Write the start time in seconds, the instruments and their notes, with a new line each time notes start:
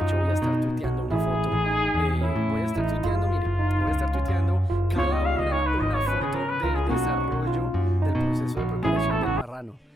Already playing: trumpet D#4
0.01 picked electric bass F#2
0.29 tine electric piano D#4
0.42 picked electric bass B2
0.84 picked electric bass B1, tine electric piano F#4
1.10 picked electric bass A1, tine electric piano E4, trumpet G#4
1.52 picked electric bass A1
1.66 tine electric piano D#4
1.94 picked electric bass E2
2.21 tine electric piano C#4, trumpet E4
2.35 picked electric bass A2
2.76 picked electric bass A1, trumpet D#4, tine electric piano E4
3.03 picked electric bass F#1, tine electric piano F4, trumpet F4
3.45 picked electric bass F#1
3.59 tine electric piano D#4
3.87 picked electric bass C#2
4.15 tine electric piano C#4
4.28 picked electric bass F#2
4.70 picked electric bass F#1, tine electric piano F4
4.96 picked electric bass C#2, hollow-body jazz guitar B3 D#4 F4 G#4, tine electric piano F4, trumpet C#5
5.12 trumpet D#5
5.25 trumpet F5
5.38 picked electric bass C#2, trumpet D#5
5.52 tine electric piano D#4, trumpet C#5
5.67 trumpet B4
5.80 picked electric bass G#1, trumpet D#5
5.94 trumpet C#5
6.07 tine electric piano C#4, trumpet B4
6.21 picked electric bass C#3, trumpet G#4
6.35 trumpet A#4
6.49 trumpet B4
6.63 picked electric bass C#2, tine electric piano F4, trumpet A#4
6.75 trumpet G#4
6.89 picked electric bass B1, hollow-body jazz guitar A#3 C#4 D#4 F#4, trumpet F#4, tine electric piano F#4
7.32 picked electric bass B1
7.47 tine electric piano F4
7.74 picked electric bass F#2
8.02 tine electric piano D#4
8.15 picked electric bass B2
8.57 picked electric bass A#1, tine electric piano F#4
8.83 picked electric bass A1, hollow-body jazz guitar G#3 B3 C#4 E4, tine electric piano E4, trumpet G#4
8.97 trumpet C#5
9.11 trumpet A4
9.24 picked electric bass A1, trumpet F#4
9.38 trumpet G#4